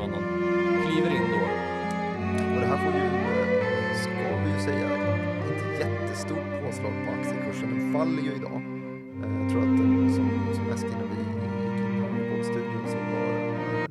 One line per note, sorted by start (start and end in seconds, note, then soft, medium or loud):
0.00 1.49 G3 medium
0.05 2.17 F2 medium
0.05 1.12 F4 medium
0.05 0.41 D5 medium
0.41 0.78 D5 medium
0.76 1.14 A#4 medium
1.11 1.48 A#4 medium
1.11 1.49 C5 medium
1.47 1.84 F3 medium
1.47 2.17 G#4 medium
1.47 2.19 D5 medium
1.83 2.17 G#3 medium
2.18 3.58 F#2 medium
2.18 2.89 A3 medium
2.18 3.27 F#4 medium
2.18 2.55 D#5 medium
2.56 2.93 D#5 medium
2.90 3.62 A3 medium
2.90 3.63 D5 medium
3.25 3.63 B4 medium
3.60 4.30 A2 medium
3.60 4.34 F#3 medium
3.60 4.14 A4 medium
3.60 4.34 C5 medium
4.15 4.33 F#4 medium
4.30 5.04 G2 medium
4.30 4.67 G3 medium
4.30 5.43 D4 medium
4.30 5.05 B4 soft
4.68 5.05 G3 medium
5.02 5.79 G#2 soft
5.02 5.43 F3 medium
5.02 6.66 D5 soft
5.41 5.83 D#3 medium
5.41 5.81 G4 medium
5.79 6.65 G2 soft
5.79 6.65 G3 soft
5.79 6.22 F4 medium
6.21 6.63 D4 medium
6.63 8.92 C3 soft
6.63 8.89 G3 soft
6.63 7.49 D4 medium
6.63 8.92 C5 soft
7.48 8.73 C4 soft
9.12 11.34 G2 medium
9.12 11.34 G3 medium
9.12 10.28 C4 medium
9.12 11.34 A#4 medium
10.26 11.03 A#3 medium
11.01 11.37 A3 medium
11.37 13.86 A#2 medium
11.37 12.13 G3 medium
11.37 12.10 G3 medium
11.37 12.10 A#4 soft
12.11 12.83 G3 medium
12.11 12.87 A#3 medium
12.11 12.84 A#4 soft
12.84 13.59 G3 medium
12.84 13.55 D4 medium
12.84 13.56 A#4 medium
13.56 13.86 F3 medium
13.56 13.86 D#4 medium
13.56 13.86 A#4 medium